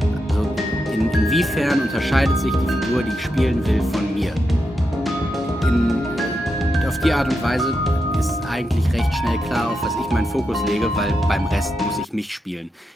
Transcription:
Already playing: C3 D#3 G#3 D#4
0.01 G#1 G#3, kick, closed hi-hat
0.29 G#1, muted clean electric guitar stroke, kick, closed hi-hat
0.44 C4 D#4 G4 G#4 D#5, closed hi-hat
0.57 C4 D#4 G4 G#4 D#5 A#6, muted clean electric guitar stroke, snare, clap, closed hi-hat
0.72 G1
0.86 C4 D#4 G4 G#4 D#5, open hi-hat
1.00 G#1 C4 D#4 G4 G#4 D#5, closed hi-hat
1.13 A#1 G#6, muted clean electric guitar stroke, kick, closed hi-hat
1.29 closed hi-hat
1.41 G#1 C4 D#4 G4 G#4 D5, closed hi-hat
1.49 D#5
1.56 D#4, closed hi-hat
1.69 C4 G6, snare, clap, closed hi-hat
1.84 muted clean electric guitar stroke, closed hi-hat
1.97 C2 A#3 C4 D#4 G4 A#4 D#5, open hi-hat
2.12 A#3, kick, closed hi-hat
2.25 C2 C4 D#6, kick, closed hi-hat
2.53 C2 C4 D#4 G4 A#4 D#5, muted clean electric guitar stroke, kick, closed hi-hat
2.68 D#4 G6, closed hi-hat
2.81 muted clean electric guitar stroke, snare, clap, closed hi-hat
2.96 A#1
3.09 D#4, open hi-hat
3.24 G1 F4, closed hi-hat
3.37 A#1 C4 D#4 G4 A#4 D#5, muted clean electric guitar stroke, kick, closed hi-hat
3.53 closed hi-hat
3.65 C2 D#4, kick, closed hi-hat
3.80 F4, closed hi-hat
3.93 D#4, snare, clap, closed hi-hat
4.09 closed hi-hat
4.22 G#1, muted clean electric guitar stroke, open hi-hat
4.36 A#3, kick, closed hi-hat
4.49 A#1 C#3 F3 G#3 A#3 F4, kick, closed hi-hat
4.78 A#1, muted clean electric guitar stroke, kick, closed hi-hat
4.92 C#4 F4 G#4 A#4 F5, closed hi-hat
5.05 C#4 F4 G#4 A#4 F5 D#6, muted clean electric guitar stroke, snare, clap, closed hi-hat
5.21 G#1
5.33 C#4 F4 G#4 A#4 F5, open hi-hat
5.48 A#1 C#4 D#4 F4 G#4 A#4 F5, closed hi-hat
5.62 C2 F6, muted clean electric guitar stroke, kick, closed hi-hat
5.77 closed hi-hat
5.89 A#1 C#4 F4 G#4 A#4 F5, closed hi-hat
6.05 D#4, closed hi-hat
6.18 C#4 G#6, snare, clap, closed hi-hat
6.33 muted clean electric guitar stroke, closed hi-hat
6.45 F1 D#3 C4 D#4 F4 G#4 C5 F5, open hi-hat
6.61 C4, kick, closed hi-hat
6.74 F1 F4 G6, kick, closed hi-hat
6.89 closed hi-hat
7.02 F1 D#4 F4 G#4 C5 F5 F6, muted clean electric guitar stroke, kick, closed hi-hat
7.17 D#4, closed hi-hat
7.30 muted clean electric guitar stroke, snare, clap, closed hi-hat
7.45 G#1
7.58 D#4 D#6, open hi-hat
7.73 F1 F4, closed hi-hat
7.86 G#1 D#4 F4 G#4 C5 F5, muted clean electric guitar stroke, kick, closed hi-hat
8.02 closed hi-hat
8.14 A#1 D#4, kick, closed hi-hat
8.29 F4, closed hi-hat
8.42 D#4, closed hi-hat, high tom
8.58 closed hi-hat
8.70 G1, muted clean electric guitar stroke, mid tom, open hi-hat
8.85 A#3, closed hi-hat, floor tom
8.98 F1 F4 G#5, kick, closed hi-hat
9.14 A#5
9.27 F1 D#4 C6, kick, closed hi-hat
9.41 D#4 G#4 C5 F5, muted clean electric guitar stroke, closed hi-hat
9.55 G#5, snare, clap, closed hi-hat
9.69 F4 C6
9.82 A#1 A#5, muted clean electric guitar stroke, open hi-hat
9.97 C4 D#4 G#4 C5 F5, closed hi-hat
10.10 D#4 G#5, kick, closed hi-hat
10.25 muted clean electric guitar stroke, closed hi-hat
10.38 C2, closed hi-hat
10.53 D#4 F4 G#4 C5 F5 C6, closed hi-hat
10.66 muted clean electric guitar stroke, snare, clap, closed hi-hat
10.81 G#1 D#4, closed hi-hat
10.94 F1 A#3 A#5, open hi-hat
11.09 G1 D#4 G#4 C5 F5, kick, closed hi-hat
11.22 F1 F4, kick, closed hi-hat
11.39 G#5
11.51 F1 D#4 F5, kick, closed hi-hat
11.65 D#4 G#4 C5 F5, muted clean electric guitar stroke, closed hi-hat
11.79 A#5, snare, clap, closed hi-hat
11.93 F4

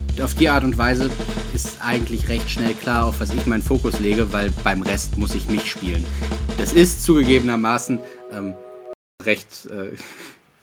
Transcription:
0.00 C#2
0.09 kick, open hi-hat
0.18 snare
0.28 open hi-hat
0.37 snare
0.46 snare, open hi-hat
0.55 kick
0.64 G#1, open hi-hat
0.73 kick
0.82 kick, open hi-hat
0.92 snare
1.00 D#1, snare, open hi-hat
1.09 snare, open hi-hat
1.19 snare, open hi-hat
1.28 snare, open hi-hat
1.37 snare, open hi-hat
1.46 snare
1.55 kick, open hi-hat
1.65 snare
1.73 open hi-hat
1.83 closed hi-hat
1.92 snare, open hi-hat
2.01 kick
2.10 G#1, open hi-hat
2.19 kick
2.28 kick, open hi-hat
2.38 snare
2.46 G#1, open hi-hat
2.56 snare
2.66 snare, open hi-hat
2.75 snare
2.83 snare, open hi-hat
2.93 C#2, snare
3.02 kick, open hi-hat
3.12 snare
3.20 open hi-hat
3.29 snare
3.38 snare, open hi-hat
3.47 kick
3.57 G#1, open hi-hat
3.66 kick
3.74 kick, open hi-hat
3.84 snare
3.93 B1, snare, open hi-hat
4.02 D#1, snare
4.11 snare, open hi-hat
4.20 kick
4.30 snare, open hi-hat
4.39 snare
4.48 kick, open hi-hat
4.57 snare
4.66 open hi-hat
4.76 closed hi-hat
4.85 snare, open hi-hat
4.94 kick
5.03 G#1, open hi-hat
5.13 kick
5.21 kick, open hi-hat
5.30 snare
5.40 G#1, open hi-hat
5.48 snare
5.57 snare, open hi-hat
5.67 snare
5.75 snare, open hi-hat
5.85 C#2, snare
5.94 kick, open hi-hat
6.04 snare
6.13 open hi-hat
6.21 snare
6.31 snare, open hi-hat
6.40 kick
6.49 G#1, snare, open hi-hat
6.58 snare, open hi-hat
6.67 snare, open hi-hat
6.77 snare, open hi-hat
6.86 B1
6.95 D#1
7.04 G#1, open hi-hat
7.14 closed hi-hat
7.22 D#2, snare, open hi-hat
7.27 snare, open hi-hat
7.32 snare, open hi-hat
7.35 snare, open hi-hat
7.41 F#4 G#4 B4 D#5

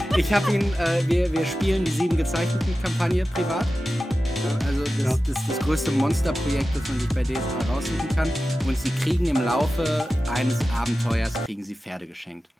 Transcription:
0.00 closed hi-hat, high woodblock
0.10 C2 G3 B3 D4 E4, kick, closed hi-hat
0.25 open hi-hat
0.36 C3, open hi-hat
0.50 closed hi-hat
0.61 C2, kick, snare, closed hi-hat
0.75 closed hi-hat
0.86 C3, open hi-hat
1.00 closed hi-hat
1.11 C2, kick, closed hi-hat
1.25 closed hi-hat
1.36 C3 G3 B3 D4 E4, open hi-hat, high woodblock
1.50 muted fingered electric bass stroke, closed hi-hat
1.61 C2, kick, snare, closed hi-hat
1.75 closed hi-hat
1.86 A#2, open hi-hat
2.00 closed hi-hat, high woodblock
2.10 A#1 A3 C4 D4 F4, kick, closed hi-hat
2.25 closed hi-hat
2.36 A#2, open hi-hat
2.50 closed hi-hat
2.61 A#1, kick, snare, closed hi-hat
2.75 closed hi-hat
2.86 A#2, open hi-hat
3.00 closed hi-hat
3.11 A#1, kick, closed hi-hat
3.25 closed hi-hat
3.35 A#2 A3 C4 D4 F4, open hi-hat, high woodblock
3.50 muted fingered electric bass stroke, closed hi-hat
3.61 A#1, kick, snare, closed hi-hat
3.75 closed hi-hat
3.86 A#2, open hi-hat
4.00 closed hi-hat, high woodblock
4.10 A1 G3 B3 C4 E4, kick, closed hi-hat
4.25 open hi-hat
4.36 A2, open hi-hat
4.50 closed hi-hat
4.61 A1, kick, snare, closed hi-hat
4.75 closed hi-hat
4.86 A2, open hi-hat
5.00 closed hi-hat
5.11 A1, kick, closed hi-hat
5.25 closed hi-hat
5.36 A2, open hi-hat, high woodblock
5.49 G3 B3 C4 G4, muted fingered electric bass stroke, closed hi-hat
5.61 A1, kick, snare, closed hi-hat
5.75 closed hi-hat
5.85 A2, open hi-hat
6.00 closed hi-hat, high woodblock
6.10 D2 F#3 A3 C4 E4, kick, closed hi-hat, shaker
6.25 closed hi-hat, shaker
6.35 A1, open hi-hat, shaker
6.50 closed hi-hat, shaker
6.60 kick, snare, closed hi-hat, shaker
6.74 closed hi-hat, shaker
6.85 A1, open hi-hat, shaker
7.00 closed hi-hat, shaker
7.10 kick, closed hi-hat, shaker
7.25 closed hi-hat, shaker
7.35 A1 F#3 A3 C4 E4, open hi-hat, high woodblock, shaker
7.50 muted fingered electric bass stroke, closed hi-hat, shaker
7.60 D2, kick, snare, closed hi-hat, shaker
7.75 closed hi-hat
7.85 A1, open hi-hat, shaker
7.99 closed hi-hat, high woodblock, shaker
8.10 C2 G3 B3 D4 E4, kick, closed hi-hat, shaker
8.25 open hi-hat, shaker
8.35 C3, open hi-hat, shaker
8.50 closed hi-hat, shaker
8.60 C2, kick, snare, closed hi-hat, shaker
8.75 closed hi-hat, shaker
8.85 C3, open hi-hat, shaker
9.00 closed hi-hat, shaker
9.10 C2, kick, closed hi-hat, shaker
9.25 closed hi-hat, shaker
9.35 C3 G3 B3 D4 E4, open hi-hat, high woodblock, shaker
9.50 muted fingered electric bass stroke, closed hi-hat, shaker
9.60 C2, kick, snare, closed hi-hat, shaker
9.75 closed hi-hat
9.86 A#2, open hi-hat, shaker
10.00 closed hi-hat, high woodblock, shaker
10.10 A#1 A3 C4 D4 F4, kick, closed hi-hat, shaker
10.25 closed hi-hat, shaker
10.35 A#2, open hi-hat, shaker
10.50 closed hi-hat, shaker
10.60 A#1, kick, snare, closed hi-hat, shaker
10.75 closed hi-hat, shaker
10.85 A#2, open hi-hat, shaker
11.00 closed hi-hat, shaker
11.11 A#1, kick, closed hi-hat, shaker
11.25 closed hi-hat, shaker
11.35 A#2 A3 C4 D4 F4, open hi-hat, high woodblock, shaker

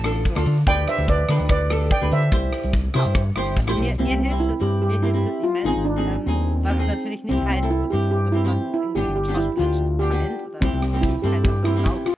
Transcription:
Already playing: A1
0.04 D4 F4 A4, cross-stick, closed hi-hat
0.15 closed hi-hat
0.25 kick, closed hi-hat
0.35 D2 D4 F4 A4, cross-stick
0.46 D3, closed hi-hat
0.57 closed hi-hat
0.66 D2 D4 G4 B4 D5 G5, kick, closed hi-hat
0.88 C5 E5, cross-stick, closed hi-hat
0.98 D2, closed hi-hat
1.08 B4 D5, kick, closed hi-hat
1.29 D3 D4 G4 B4, cross-stick, closed hi-hat
1.39 D2, closed hi-hat
1.49 B4 D5, kick, cross-stick, closed hi-hat
1.69 D4 G4 A4, cross-stick, closed hi-hat
1.81 closed hi-hat
1.91 D5 G5, kick, closed hi-hat
2.01 D2 D4 G4 B4
2.11 D3 C5 E5, closed hi-hat
2.22 closed hi-hat
2.32 C2 E4 G4 C5, kick, closed hi-hat
2.53 cross-stick, closed hi-hat
2.63 C2, closed hi-hat
2.73 kick, closed hi-hat
2.94 C3 E4 G4 C5, cross-stick, closed hi-hat
3.05 G2, closed hi-hat
3.15 kick, cross-stick, closed hi-hat
3.36 G1 E4 G4 C5, cross-stick, closed hi-hat
3.46 closed hi-hat
3.56 A1, kick, closed hi-hat
3.67 E4 G4 C5, cross-stick
3.77 B1, closed hi-hat
3.88 closed hi-hat
3.98 C2 C4 E4 G4
4.10 C2
4.19 C4
4.30 C4 E4 G4
4.40 E4
4.60 G2 C4 E4 G4
4.82 G4
5.02 C4 E4 G4
5.13 C4 E4 G4
5.43 F4
5.64 G#1 C4 D#4 G#4
5.76 G#1
5.85 D4
5.96 C4 D#4 G#4
6.26 D#2 C4 D#4 G#4
6.35 C4
6.42 C4
6.49 C4
6.57 C4
6.63 C4
6.68 C4 D#4 G4
6.78 C4 D#4 G#4
7.29 C2 C4 E4 G4
7.41 C2
7.50 C4
7.62 C4 E4 A4
7.70 E4
7.90 G2 C4 E4 G4
8.11 G4
8.32 C4 E4 G4
8.44 C4 E4 G4
8.74 E4
8.95 G1 B3 D4 G4
9.08 G1
9.16 G4
9.28 B3 D4 G4
9.36 E4
9.57 D2 B3 D4 F4 G4
9.99 B3 D4 G4
10.11 B3 D4 G4
10.61 C2 C4 E4 G4, kick, closed hi-hat
10.73 C2
10.82 C4, cross-stick, closed hi-hat
10.93 C4 E4 G4, closed hi-hat
11.01 E4, kick, closed hi-hat
11.22 G2 C4 E4 G4 A4, closed hi-hat
11.35 closed hi-hat
11.44 G4, kick, closed hi-hat
11.64 C4 E4 G4, cross-stick, closed hi-hat
11.76 C4 E4 G4, closed hi-hat
11.86 kick, closed hi-hat
12.06 F4, cross-stick, closed hi-hat

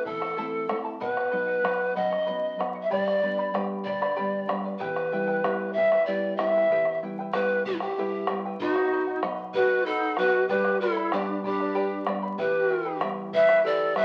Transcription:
Already playing: A3 C4 E4
0.05 E2 E4 A4 E5 A5, bombo low
0.21 E4 A4 A5, bombo rim
0.37 A3 C4 E4 A4 C5 E5 A5, bombo rim
0.68 A3 C4 E4 A4 E5 A5, bombo rim
0.84 E4 A4 A5, bombo rim
1.01 B2 B4 D#5 F#5, bombo low
1.17 bombo rim
1.31 F#3 B3 D#4 B4 D#5 F#5
1.47 D#5 F#5
1.64 F#3 B3 D#4 B4 D#5 F#5, bombo rim
1.81 bombo rim
1.95 F#2 B4 D#5 F#5, bombo low
2.11 D#5 F#5, bombo rim
2.26 F#3 B3 D#4 B4 D#5 F#5
2.59 F#3 B3 D#4 B4 D#5 F#5, bombo rim
2.75 D#5 F#5
2.83 E5
2.90 G2 G4 B4 D5 G5 B5, bombo low
3.08 bombo rim
3.22 G3 B3 D4 B4 D5 G5 B5
3.38 B4 D5 B5
3.54 G3 B3 D4 G4 B4 D5 G5 B5, bombo rim
3.71 bombo rim
3.84 D3 B4 D5 G5 B5, bombo low
4.01 B4 D5 B5, bombo rim
4.16 G3 B3 D4 G4 B4 D5 G5 B5
4.48 G3 B3 D4 B4 D5 G5 B5, bombo rim
4.64 B4 D5 B5
4.79 E2 E4 G4 B4 E5 G5, bombo low
4.96 bombo rim
5.12 G3 B3 E4 B4 E5 G5
5.27 E4 B4 G5
5.44 G3 B3 E4 G4 B4 E5 G5, bombo rim
5.61 bombo rim
5.73 B2 E4 E5, bombo low
5.77 B4 G5
5.92 E4 B4 G5, bombo rim
6.06 G3 B3 E4 G4 B4 D5 E5 G5
6.37 G3 B3 E4 B4 E5 G5, bombo rim
6.56 E4 B4 G5
6.70 E2 E4 G4 B4 E5 G5, bombo rim, bombo low
6.85 bombo rim
7.02 G3 B3 E4 B4 E5 G5
7.19 E4 B4 G5
7.33 G3 B3 E4 G4 B4 E5 G5, bombo rim
7.65 B2 E4 G4 B4 E5 G5, bombo rim, bombo low
7.72 E4
7.80 E4 G4 B4 G5, bombo rim
7.96 G3 B3 E4 G4 B4 E5 G5, bombo rim
8.12 bombo rim
8.27 G3 B3 E4 B4 E5 G5, bombo rim
8.45 E4 B4 G5
8.59 B2 D#4 F#4 B4 D#5 F#5, bombo low
8.76 bombo rim
8.92 B4 D#5 F#5
9.07 D#5 F#5
9.22 F#3 B3 D#4 B4 D#5 F#5, bombo rim
9.39 bombo rim
9.54 G4 B4 D#5 F#5, bombo low
9.58 F#4
9.70 D#5 F#5
9.86 D#4 A4 B4 D#5 F#5
10.17 F#3 B3 D#4 F#4 B4 D#5 F#5, bombo rim
10.33 D#5 F#5
10.48 G2 G4 B4 D5 G5 B5, bombo low
10.65 bombo rim
10.81 E4 A4 B4 D5 G5 B5
10.96 B4 D5 B5
11.12 G3 B3 D4 G4 B4 D5 G5 B5, bombo rim
11.29 bombo rim
11.44 D4 G4 B4 D5 G5 B5, bombo low
11.60 B4 D5 B5
11.75 G4 B4 D5 G5 B5
12.07 G3 B3 D4 B4 D5 G5 B5, bombo rim
12.22 B4 D5 B5
12.38 E2 E4 G4 B4 E5 G5, bombo low
12.70 E4 B4 E5 G5
12.85 E4 B4 G5
13.00 G3 B3 E4 G4 B4 E5 G5, bombo rim
13.17 bombo rim
13.33 E4 B4 E5 G5, bombo low
13.49 E4 B4 G5, bombo rim
13.64 E4 G4 A4 B4 D5 E5 G5
13.95 G3 B3 E4 B4 E5 G5, bombo rim

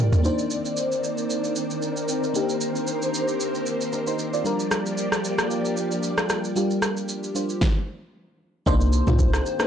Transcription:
Already playing: F3 G3 A#3 D4 F4 G4 A#4 D5
0.13 floor tom, shaker
0.23 D#3 A#3 C4 D4 D#4 A#4 C5, shaker
0.39 shaker
0.50 shaker
0.65 shaker
0.77 shaker
0.92 shaker
1.04 shaker
1.18 shaker
1.30 shaker
1.44 shaker
1.56 shaker
1.71 shaker
1.82 shaker
1.97 shaker
2.08 shaker
2.23 shaker
2.34 A#3 D4 D#4 G4 C5, shaker
2.49 shaker
2.61 shaker
2.76 shaker
2.87 shaker
3.02 shaker
3.14 shaker
3.28 shaker
3.40 shaker
3.55 shaker
3.66 shaker
3.81 shaker
3.93 D4 A#4, shaker
4.07 D#4 C5, shaker
4.19 shaker
4.34 F4 D5, shaker
4.44 F3 G3 A#3 D4 F4 G4 A#4 D5, shaker
4.60 shaker
4.71 cross-stick, shaker
4.86 shaker
4.98 shaker
5.12 cross-stick, shaker
5.25 shaker
5.39 cross-stick, shaker
5.51 shaker
5.65 shaker
5.77 shaker
5.92 shaker
6.03 shaker
6.18 cross-stick, shaker
6.29 cross-stick, shaker
6.44 shaker
6.56 G3 D4 F4 G4, shaker
6.70 shaker
6.82 cross-stick, shaker
6.97 shaker
7.09 shaker
7.24 shaker
7.35 G3 D4 F4 C5, shaker
7.49 shaker
7.61 kick, snare
8.66 C2 D#3 A#3 C4 D4 D#4 G4 C5, kick, shaker
8.81 shaker
8.93 shaker
9.07 C2 A#3 D4 D#4 F4, mid tom, shaker
9.19 kick, shaker
9.33 cross-stick, shaker
9.46 shaker
9.59 A#3 D4 D#4 B4, cross-stick, shaker

